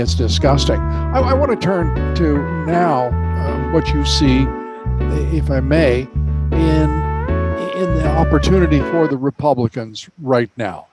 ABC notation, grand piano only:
X:1
M:4/4
L:1/16
Q:"Swing 16ths" 1/4=79
K:Dlyd
V:1 name="Grand piano"
z2 [A,B,DF] z3 [A,B,DF] [A,B,DF] z2 [A,B,DF] z3 [A,B,DF] z | z2 [A,B,DF] z3 [A,B,DF] [A,B,DF] z2 [A,B,DF] z3 [A,B,DF] z | z2 [A,CEF] z3 [A,CEF] [A,CEF] z2 [A,CEF] z3 [A,CEF] z |]